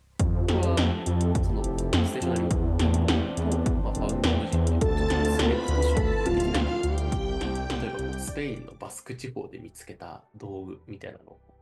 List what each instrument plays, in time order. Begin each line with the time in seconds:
0.20 detuned saw bass F2, analog synth pad F3 C4 E4 G4 A4, kick, closed hi-hat
0.49 detuned saw bass F2, snare, closed hi-hat
0.63 closed hi-hat
0.77 detuned saw bass F2, snare, closed hi-hat
1.06 detuned saw bass F2, closed hi-hat
1.21 closed hi-hat
1.35 kick, closed hi-hat
1.64 detuned saw bass F1, closed hi-hat
1.78 closed hi-hat
1.93 detuned saw bass F2, snare, closed hi-hat
2.22 detuned saw bass F2, closed hi-hat
2.36 closed hi-hat
2.50 detuned saw bass E2, analog synth pad E3 D4, kick, closed hi-hat
2.79 detuned saw bass E2, snare, closed hi-hat
2.94 closed hi-hat
3.08 detuned saw bass E2, snare, closed hi-hat
3.37 detuned saw bass E2, closed hi-hat
3.51 closed hi-hat
3.66 detuned saw bass E2, kick, closed hi-hat
3.95 detuned saw bass E1, closed hi-hat
4.09 closed hi-hat
4.24 detuned saw bass E2, snare, closed hi-hat
4.53 detuned saw bass E2, closed hi-hat
4.67 closed hi-hat
4.81 detuned saw bass D2, analog synth pad D3 A3 E4 F4, analog synth lead A4, string machine A5, kick, closed hi-hat
5.10 detuned saw bass D2, snare, closed hi-hat
5.25 closed hi-hat
5.39 detuned saw bass D2, analog synth lead B4, string machine B5, snare, closed hi-hat
5.68 detuned saw bass D2, closed hi-hat
5.82 closed hi-hat
5.97 detuned saw bass D2, analog synth lead A4, string machine A5, kick, closed hi-hat
6.26 detuned saw bass D1, analog synth lead F4, string machine F5, closed hi-hat
6.40 closed hi-hat
6.54 detuned saw bass D2, analog synth lead F4, string machine F5, snare, closed hi-hat
6.83 detuned saw bass D2, analog synth lead G4, string machine G5, closed hi-hat
6.98 closed hi-hat
7.12 detuned saw bass C2, analog synth pad C3 D4 G4, kick, closed hi-hat
7.41 detuned saw bass C2, snare, closed hi-hat
7.55 closed hi-hat
7.70 detuned saw bass C2, snare, closed hi-hat
7.99 detuned saw bass C2, closed hi-hat
8.13 closed hi-hat
8.27 analog synth lead D5, string machine D6, kick, closed hi-hat
8.56 detuned saw bass G1, analog synth lead D5, string machine D6, closed hi-hat
8.71 closed hi-hat
8.85 detuned saw bass C2, analog synth lead C5, string machine C6, snare, closed hi-hat
9.14 detuned saw bass C2, closed hi-hat
9.29 closed hi-hat